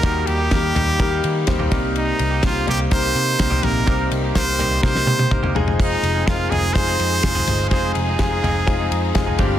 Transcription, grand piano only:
<<
  \new Staff \with { instrumentName = "Grand piano" } { \time 4/4 \key f \dorian \tempo 4 = 125 <g bes ees' ges' g' bes'>4 <g bes ees' g' bes'>4 <g bes ees' g' bes'>4 <g bes ees' g' c''>8 <bes c' ees' g' bes'>8~ | <bes c' ees' g' bes'>8 r8 <bes c' ees' g' c''>4 <bes c' ees' g' bes'>4 <bes c' ees' g' bes'>4 | <bes c' ees' g' bes'>4 <bes c' ees' g' bes'>4 <bes c' ees' g' bes'>4 <bes c' ees' g' bes'>8 <aes c' ees' f' aes'>8~ | <aes c' ees' f' aes'>8 r8 <aes c' ees' f' bes'>4 <aes c' ees' f' aes'>4 <aes c' ees' f' aes'>4 |
<aes c' ees' f' aes'>4 <aes c' ees' f' aes'>4 <aes c' ees' f' aes'>4 <aes c' ees' f' aes'>8 <g c' d' f' g'>8 | }
  \new Staff \with { instrumentName = "Grand piano" } { \clef bass \time 4/4 \key f \dorian ees4. r2 c8~ | c4 r2 r8 c8~ | c4 r2. | r1 |
r2. r8 g,8 | }
>>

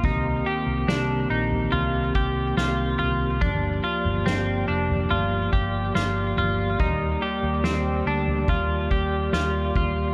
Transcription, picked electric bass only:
\new Staff \with { instrumentName = "Picked electric bass" } { \clef bass \time 4/4 \key g \minor \tempo 4 = 71 c,8 r16 c,16 c,8 bes,,8 c,8 c,8 c,8 c,8 | g,,8 r16 g,,16 g,,8 f,,8 g,,8 g,,8 g,,8 g,,8 | ees,8 r16 ees,16 ees,8 d,8 ees,8 ees,8 ees,8 ees,8 | }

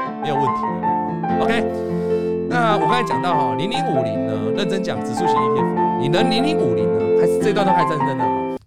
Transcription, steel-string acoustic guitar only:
\new Staff \with { instrumentName = "Steel-string acoustic guitar" } { \time 3/4 \key f \major \tempo 4 = 147 << { a8 d'8 a2 | <f a c' a'>8 c'8 a4 a'4 | e'8 g'8 e'4 g'4 | c'8 a'8 c'4 a'4 |
a8 d'8 a4 f'4 | <f a c' a'>8 c'8 a4 a'4 | <c' e' g'>8 g'8 e'4 g'4 | } \\ { d4. f8 d8 e8 | f,4. f4. | e4. c'4. | e4. a4. |
d4. f4. | f,4. f4. | e4. c'4. | } >> }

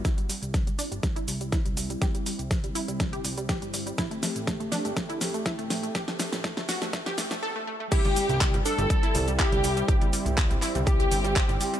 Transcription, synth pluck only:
\new Staff \with { instrumentName = "Synth pluck" } { \time 4/4 \key c \lydian \tempo 4 = 122 e'16 g16 g16 r16 g16 g16 d'16 g16 g16 e'16 g16 g16 e'16 g16 g16 g16 | g'16 g16 g16 r16 g16 g16 e'16 g16 g16 g'16 g16 g16 g'16 g16 g16 g16 | e'16 a16 a16 r16 a16 a16 d'16 a16 a16 e'16 a16 a16 e'16 a16 a16 a16 | g'16 a16 a16 r16 a16 a16 fis'16 a16 a16 g'16 a16 a16 a'16 a16 a16 a16 |
e'16 g16 g16 r16 g16 g16 d'16 g16 g16 e'16 g16 g16 e'16 g16 g16 g16 | g'16 g16 g16 r16 g16 g16 e'16 g16 g16 g'16 g16 g16 g'16 g16 g16 g16 | }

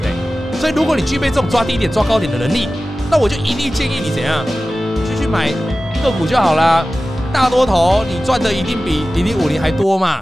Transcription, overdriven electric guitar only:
\new Staff \with { instrumentName = "Overdriven electric guitar" } { \clef bass \time 4/4 \key f \lydian \tempo 4 = 122 <f, c f>4. <f, c f>2~ <f, c f>8 | <g, d g>4. <g, d g>2 <a, e a>8~ | <a, e a>4 <a, e a>2~ <a, e a>8 r8 | <c g c'>4. <c g c'>2~ <c g c'>8 |
<f, c f>4. <f, c f>2~ <f, c f>8 | }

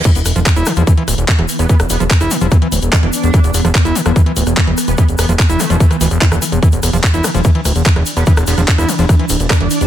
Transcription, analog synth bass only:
\new Staff \with { instrumentName = "Analog synth bass" } { \clef bass \time 4/4 \key c \major \tempo 4 = 146 r16 e,,16 e,,16 e,,16 r16 e,,16 r16 e,,16 r8 d,,16 e,,16 r16 e,,16 r16 e,,16 | r16 e,,16 e,,16 e,,16 r16 e,,16 r16 e,,16 r8 d,,16 e,,16 r16 e,,16 r16 e,,16 | r16 e,,16 e,,16 e,,16 r16 e,,16 r16 e,,16 r8 d,,16 e,,16 r16 e,,16 r16 e,,16 | r16 e,,16 e,,16 e,,16 r16 e,,16 r16 e,,16 r8 d,,16 e,,16 r16 e,,16 r16 e,,16 |
r16 e,,16 e,,16 e,,16 r16 e,,16 r16 e,,16 r8 d,,16 e,,16 r16 e,,16 r16 e,,16 | r16 e,,16 e,,16 e,,16 r16 e,,16 r16 e,,16 r8 d,,16 e,,16 r16 e,,16 r16 e,,16 | }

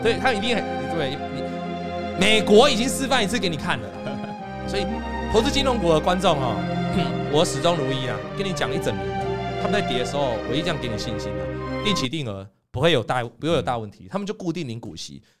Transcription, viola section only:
\new Staff \with { instrumentName = "Viola section" } { \time 4/4 \key f \minor \tempo 4 = 62 << { c'4 c'2. | \key c \minor ees'1 | g'2 ees'2 | } \\ { aes4 aes2. | g1~ | g2 g2 | } >> }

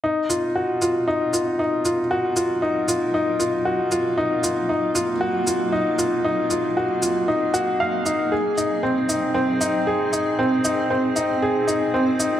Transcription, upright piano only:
\new Staff \with { instrumentName = "Upright piano" } { \time 4/4 \key ees \dorian \tempo 4 = 116 ees'8 f'8 ges'8 f'8 ees'8 f'8 ees'8 f'8 | ges'8 f'8 ees'8 f'8 ees'8 f'8 ges'8 f'8 | ees'8 f'8 ees'8 f'8 ges'8 f'8 ees'8 f'8 | ees'8 f'8 ges'8 f'8 ees'8 ges'8 f''8 ees'8 |
aes'8 ees'8 c'8 ees'8 c'8 ees'8 aes'8 ees'8 | c'8 ees'8 c'8 ees'8 aes'8 ees'8 c'8 ees'8 | }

